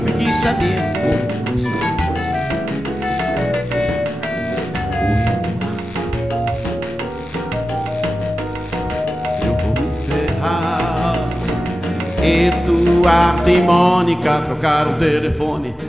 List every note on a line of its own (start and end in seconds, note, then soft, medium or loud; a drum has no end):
0.00 0.54 E2 medium
0.08 0.38 G3 medium
0.08 0.39 A3 medium
0.08 0.39 D4 medium
0.08 0.39 F#4 medium
0.08 high bongo medium
0.08 high conga soft
0.08 high timbale medium
0.08 long guiro medium
0.08 maracas medium
0.25 0.42 C#5 medium
0.25 0.44 A5 medium
0.25 high conga soft
0.25 high timbale medium
0.42 0.51 B4 medium
0.42 0.51 G5 medium
0.42 high bongo medium
0.42 high conga loud
0.42 high timbale medium
0.42 short guiro medium
0.42 maracas medium
0.51 0.82 G3 medium
0.51 0.82 A3 medium
0.51 0.82 D4 medium
0.51 0.82 F#4 medium
0.59 1.08 G2 medium
0.59 0.76 A4 medium
0.59 0.76 F#5 medium
0.59 high bongo soft
0.59 high conga medium
0.59 high timbale medium
0.59 short guiro medium
0.59 maracas soft
0.77 0.93 G4 medium
0.77 0.94 E5 medium
0.77 high bongo medium
0.77 high conga soft
0.77 high timbale medium
0.77 long guiro medium
0.77 maracas medium
0.94 1.19 G3 medium
0.94 1.19 A3 medium
0.94 1.19 D4 medium
0.94 1.27 F#4 medium
0.94 1.19 F#4 medium
0.94 1.27 D5 medium
0.94 high bongo soft
0.94 high conga soft
0.94 high timbale medium
0.94 maracas medium
1.11 1.92 A2 medium
1.11 high bongo soft
1.11 low bongo medium
1.11 high conga medium
1.11 short guiro medium
1.11 maracas medium
1.28 1.46 G3 medium
1.28 1.46 A3 medium
1.28 1.47 D4 medium
1.28 1.47 F#4 medium
1.28 high bongo soft
1.28 high conga soft
1.28 high timbale medium
1.28 short guiro medium
1.28 maracas soft
1.46 high bongo medium
1.46 high conga soft
1.46 high timbale medium
1.46 long guiro medium
1.46 maracas medium
1.64 1.80 D5 medium
1.64 1.81 B5 loud
1.64 high conga soft
1.71 1.96 G3 medium
1.71 1.96 B3 medium
1.71 1.97 C#4 medium
1.71 1.97 E4 medium
1.81 1.89 C#5 medium
1.81 1.90 A5 loud
1.81 high bongo medium
1.81 high conga loud
1.81 high timbale medium
1.81 short guiro medium
1.81 maracas medium
1.98 2.47 E2 medium
1.98 2.07 B4 medium
1.98 2.07 G5 medium
1.98 high bongo soft
1.98 high conga medium
1.98 low conga medium
1.98 high timbale medium
1.98 short guiro medium
1.98 maracas soft
2.06 2.37 G3 medium
2.06 2.37 B3 medium
2.06 2.37 C#4 medium
2.06 2.38 E4 medium
2.15 2.32 A4 medium
2.15 2.34 F#5 medium
2.15 high bongo medium
2.15 high conga soft
2.15 low conga medium
2.15 long guiro medium
2.15 maracas medium
2.33 2.65 G4 medium
2.33 2.65 E5 medium
2.33 high bongo soft
2.33 high conga soft
2.33 maracas medium
2.50 3.31 D2 medium
2.50 2.74 G3 medium
2.50 2.75 B3 medium
2.50 2.75 C#4 medium
2.50 2.75 E4 medium
2.50 high bongo soft
2.50 low bongo medium
2.50 high conga medium
2.50 high timbale medium
2.50 short guiro medium
2.50 maracas medium
2.68 high bongo soft
2.68 high conga medium
2.68 high timbale medium
2.68 short guiro medium
2.68 maracas soft
2.84 3.15 A3 medium
2.84 3.15 B3 medium
2.84 3.15 E4 medium
2.84 3.16 F#4 loud
2.84 high bongo medium
2.84 high conga soft
2.84 high timbale medium
2.84 long guiro medium
2.84 maracas medium
3.02 3.19 A4 medium
3.02 3.20 F#5 loud
3.02 high conga soft
3.02 high timbale medium
3.19 3.35 A4 medium
3.19 3.35 E5 loud
3.19 high bongo medium
3.19 high conga loud
3.19 high timbale medium
3.19 short guiro medium
3.19 maracas medium
3.28 3.54 A3 medium
3.28 3.54 B3 medium
3.28 3.54 E4 medium
3.28 3.55 F#4 medium
3.36 3.85 B1 medium
3.36 3.53 F#4 medium
3.36 3.55 D5 medium
3.36 high bongo soft
3.36 high conga medium
3.36 high timbale medium
3.36 short guiro medium
3.36 maracas soft
3.54 3.61 D4 medium
3.54 3.62 B4 medium
3.54 high bongo medium
3.54 high conga soft
3.54 high timbale medium
3.54 long guiro medium
3.54 maracas medium
3.70 3.95 A3 medium
3.70 3.95 C#4 medium
3.70 3.96 D4 medium
3.70 4.03 F#4 medium
3.70 3.96 F#4 medium
3.70 4.03 D5 medium
3.70 high bongo soft
3.70 high conga soft
3.70 high timbale medium
3.70 maracas medium
3.88 4.69 E2 medium
3.88 high bongo soft
3.88 low bongo medium
3.88 high conga medium
3.88 low timbale medium
3.88 short guiro medium
3.88 maracas medium
4.05 4.23 A3 medium
4.05 4.23 C#4 medium
4.05 4.23 D4 medium
4.05 4.24 F#4 medium
4.05 high bongo soft
4.05 high conga soft
4.05 high timbale medium
4.05 short guiro medium
4.05 maracas soft
4.22 4.55 G4 medium
4.22 4.55 E5 medium
4.22 high bongo medium
4.22 high conga soft
4.22 high timbale medium
4.22 long guiro medium
4.22 maracas medium
4.40 high conga soft
4.40 maracas medium
4.48 4.73 G3 medium
4.48 4.73 B3 medium
4.48 4.73 D4 medium
4.48 4.74 F#4 medium
4.57 high bongo medium
4.57 high conga medium
4.57 high timbale medium
4.57 short guiro medium
4.57 maracas medium
4.74 5.23 C#2 medium
4.74 4.82 A4 medium
4.74 4.82 F#5 medium
4.74 high bongo soft
4.74 high conga medium
4.74 low conga medium
4.74 high timbale medium
4.74 short guiro medium
4.74 maracas soft
4.83 4.92 G3 medium
4.83 4.92 B3 medium
4.83 4.93 D4 medium
4.83 4.93 F#4 medium
4.91 5.40 G#4 medium
4.91 5.41 F5 medium
4.91 high bongo medium
4.91 high conga soft
4.91 long guiro medium
4.91 maracas medium
5.09 high bongo soft
5.09 high conga soft
5.09 maracas medium
5.26 6.07 F#2 medium
5.26 5.50 A#3 medium
5.26 5.51 B3 medium
5.26 5.51 D#4 medium
5.26 5.51 F4 medium
5.26 high bongo soft
5.26 low bongo medium
5.26 high conga medium
5.26 high timbale medium
5.26 short guiro medium
5.26 maracas medium
5.44 high bongo soft
5.44 high conga medium
5.44 high timbale medium
5.44 short guiro medium
5.44 maracas soft
5.60 5.85 A#3 medium
5.60 5.85 C#4 medium
5.60 5.86 F4 medium
5.60 5.86 G#4 medium
5.60 high bongo medium
5.60 high conga soft
5.60 high timbale medium
5.60 long guiro medium
5.60 maracas medium
5.79 high conga soft
5.79 high timbale medium
5.79 maracas soft
5.95 6.20 A#3 medium
5.95 6.20 C#4 medium
5.95 6.20 F4 medium
5.95 6.20 G#4 loud
5.95 high bongo medium
5.95 high conga medium
5.95 high timbale medium
5.95 low timbale medium
5.95 short guiro medium
5.95 maracas soft
6.13 6.61 A#2 medium
6.13 6.30 C#5 medium
6.13 high bongo soft
6.13 high conga soft
6.13 high timbale medium
6.13 short guiro medium
6.13 maracas medium
6.29 6.54 A#3 medium
6.29 6.54 C#4 medium
6.29 6.55 F4 medium
6.29 6.55 G#4 medium
6.29 6.48 F5 medium
6.29 high bongo medium
6.29 high conga soft
6.29 long guiro medium
6.29 maracas medium
6.47 6.96 C#5 medium
6.47 high bongo soft
6.47 high conga soft
6.47 high timbale medium
6.47 maracas soft
6.64 7.46 D#2 medium
6.64 6.89 A#3 medium
6.64 6.89 C#4 medium
6.64 6.89 F4 medium
6.64 6.90 G#4 medium
6.64 high bongo medium
6.64 low bongo medium
6.64 high conga medium
6.64 low timbale medium
6.64 short guiro medium
6.64 maracas soft
6.82 high bongo soft
6.82 high conga soft
6.82 high timbale medium
6.82 short guiro medium
6.82 maracas medium
6.99 7.24 B3 medium
6.99 7.24 C#4 medium
6.99 7.24 G4 medium
6.99 7.24 A#4 medium
6.99 high bongo medium
6.99 high conga soft
6.99 high timbale medium
6.99 long guiro medium
6.99 maracas medium
7.17 high bongo soft
7.17 high conga soft
7.17 maracas soft
7.33 7.58 B3 medium
7.33 7.59 C#4 medium
7.33 7.59 G4 medium
7.33 7.59 A#4 loud
7.33 high bongo medium
7.33 high conga medium
7.33 high timbale medium
7.33 low timbale medium
7.33 short guiro medium
7.33 maracas soft
7.51 8.00 A#1 medium
7.51 7.69 D#5 medium
7.51 high conga soft
7.51 low conga medium
7.51 high timbale medium
7.51 short guiro medium
7.51 maracas medium
7.69 7.93 B3 medium
7.69 7.93 C#4 medium
7.69 7.94 G4 medium
7.69 7.94 A#4 medium
7.69 7.86 G5 medium
7.69 high bongo medium
7.69 high conga soft
7.69 long guiro medium
7.69 maracas medium
7.86 8.35 D#5 medium
7.86 high bongo soft
7.86 high conga soft
7.86 high timbale medium
7.86 maracas soft
8.03 8.84 G#1 medium
8.03 8.27 B3 medium
8.03 8.27 C#4 medium
8.03 8.28 G4 medium
8.03 8.28 A#4 medium
8.03 high bongo medium
8.03 low bongo medium
8.03 high conga medium
8.03 high timbale medium
8.03 low timbale medium
8.03 short guiro medium
8.03 maracas soft
8.20 high bongo soft
8.20 high conga medium
8.20 short guiro medium
8.20 maracas medium
8.37 8.62 B3 medium
8.37 8.62 D#4 medium
8.37 8.63 F#4 medium
8.37 8.63 A#4 loud
8.37 high bongo medium
8.37 high conga soft
8.37 high timbale medium
8.37 long guiro medium
8.37 maracas medium
8.55 high conga soft
8.55 high timbale medium
8.55 maracas soft
8.72 8.96 B3 loud
8.72 8.97 D#4 medium
8.72 8.97 F#4 medium
8.72 8.97 A#4 loud
8.72 high bongo medium
8.72 high conga loud
8.72 high timbale medium
8.72 low timbale medium
8.72 short guiro medium
8.72 maracas soft
8.90 9.38 D#2 medium
8.90 9.07 D#5 medium
8.90 high bongo soft
8.90 high timbale medium
8.90 short guiro medium
8.90 maracas medium
9.06 9.31 B3 medium
9.06 9.31 D#4 medium
9.06 9.31 F#4 medium
9.06 9.32 A#4 medium
9.06 9.24 F#5 medium
9.06 high bongo medium
9.06 high conga soft
9.06 long guiro medium
9.06 maracas medium
9.24 9.73 D#5 medium
9.24 high bongo soft
9.24 high conga soft
9.24 high timbale medium
9.24 maracas soft
9.41 10.22 C#2 medium
9.41 9.65 B3 medium
9.41 9.66 D#4 medium
9.41 9.66 F#4 medium
9.41 9.66 A#4 medium
9.41 high bongo medium
9.41 low bongo medium
9.41 high conga medium
9.41 low timbale medium
9.41 short guiro medium
9.41 maracas soft
9.59 high bongo soft
9.59 high conga soft
9.59 high timbale medium
9.59 short guiro medium
9.59 maracas medium
9.76 10.00 B3 medium
9.76 10.00 D#4 medium
9.76 10.01 E4 medium
9.76 10.01 G#4 loud
9.76 high bongo medium
9.76 high conga soft
9.76 high timbale medium
9.76 long guiro medium
9.76 maracas medium
9.93 high bongo soft
9.93 high conga soft
9.93 maracas soft
10.10 10.35 B3 medium
10.10 10.35 D#4 medium
10.10 10.35 E4 medium
10.10 10.35 G#4 loud
10.10 high bongo medium
10.10 high conga medium
10.10 high timbale medium
10.10 low timbale medium
10.10 short guiro medium
10.10 maracas soft
10.28 10.76 F#2 medium
10.28 10.45 E5 medium
10.28 high conga soft
10.28 low conga medium
10.28 high timbale medium
10.28 short guiro medium
10.28 maracas medium
10.44 10.69 A#3 medium
10.44 10.69 C#4 medium
10.44 10.69 E4 medium
10.44 10.70 G#4 medium
10.44 10.62 G#5 medium
10.44 high bongo medium
10.44 high conga soft
10.44 low conga medium
10.44 long guiro medium
10.44 maracas medium
10.62 11.11 F#5 medium
10.62 high bongo medium
10.62 high timbale medium
10.62 maracas soft
10.79 11.60 B1 medium
10.79 11.04 A#3 medium
10.79 11.04 C#4 medium
10.79 11.04 E4 medium
10.79 11.04 G#4 medium
10.79 low bongo loud
10.79 high conga medium
10.79 high timbale medium
10.79 low timbale medium
10.79 short guiro medium
10.79 maracas soft
10.97 low bongo medium
10.97 high conga medium
10.97 short guiro medium
10.97 maracas medium
11.14 11.38 A#3 medium
11.14 11.38 C#4 medium
11.14 11.39 D#4 medium
11.14 11.39 F#4 medium
11.14 high bongo medium
11.14 high conga soft
11.14 high timbale medium
11.14 long guiro medium
11.14 maracas medium
11.31 high conga soft
11.31 high timbale medium
11.31 maracas soft
11.48 11.72 A#3 loud
11.48 11.73 C#4 medium
11.48 11.73 D#4 medium
11.48 11.73 F#4 loud
11.48 high bongo medium
11.48 high conga medium
11.48 high timbale medium
11.48 low timbale medium
11.48 short guiro medium
11.48 maracas soft
11.65 12.14 F#2 medium
11.65 high bongo soft
11.65 high conga soft
11.65 high timbale medium
11.65 short guiro medium
11.65 maracas medium
11.82 12.07 A#3 medium
11.82 12.07 C#4 medium
11.82 12.07 D#4 medium
11.82 12.08 F#4 medium
11.82 high bongo medium
11.82 high conga soft
11.82 long guiro medium
11.82 maracas medium
12.00 12.18 C#5 medium
12.00 high bongo soft
12.00 high conga soft
12.00 high timbale medium
12.00 maracas soft
12.16 12.98 C#2 medium
12.16 12.41 A#3 medium
12.16 12.41 C#4 medium
12.16 12.42 D#4 medium
12.16 12.42 F#4 medium
12.16 12.35 D#5 medium
12.16 high bongo medium
12.16 low bongo medium
12.16 high conga medium
12.16 low timbale medium
12.16 short guiro medium
12.16 maracas soft
12.35 12.52 F#5 loud
12.35 high bongo soft
12.35 high conga soft
12.35 high timbale medium
12.35 short guiro medium
12.35 maracas medium
12.51 12.76 G#3 medium
12.51 12.76 B3 medium
12.51 12.76 D#4 medium
12.51 12.76 F4 medium
12.51 high bongo medium
12.51 high conga soft
12.51 high timbale medium
12.51 long guiro medium
12.51 maracas medium
12.69 high bongo soft
12.69 high conga soft
12.69 maracas soft
12.85 13.10 G#3 medium
12.85 13.10 B3 medium
12.85 13.10 D#4 medium
12.85 13.11 F4 loud
12.85 high bongo medium
12.85 high conga medium
12.85 high timbale medium
12.85 low timbale medium
12.85 short guiro medium
12.85 maracas soft
13.03 13.51 C#2 medium
13.03 high conga soft
13.03 low conga medium
13.03 high timbale medium
13.03 short guiro medium
13.03 maracas medium
13.19 13.44 G#3 medium
13.19 13.45 B3 medium
13.19 13.45 D#4 medium
13.19 13.45 F4 medium
13.19 high bongo medium
13.19 high conga soft
13.19 long guiro medium
13.19 maracas medium
13.38 13.55 D#5 medium
13.38 high bongo soft
13.38 high conga soft
13.38 high timbale medium
13.38 maracas soft
13.55 13.78 F#2 medium
13.55 13.78 G#3 medium
13.55 13.78 B3 medium
13.55 13.78 D#4 medium
13.55 13.78 G#4 medium
13.55 13.73 F5 medium
13.55 high bongo medium
13.55 low bongo medium
13.55 high conga medium
13.55 high timbale medium
13.55 low timbale medium
13.55 short guiro medium
13.55 maracas soft
13.72 13.78 G#5 loud
13.72 high bongo soft
13.72 high conga medium
13.72 short guiro medium
13.72 maracas medium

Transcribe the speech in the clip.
Fiquei sabendo um pouco mais sobre o boizinho. O Eduardo. Eu vou me ferrar. Eduardo e Mônica trocaram telefone.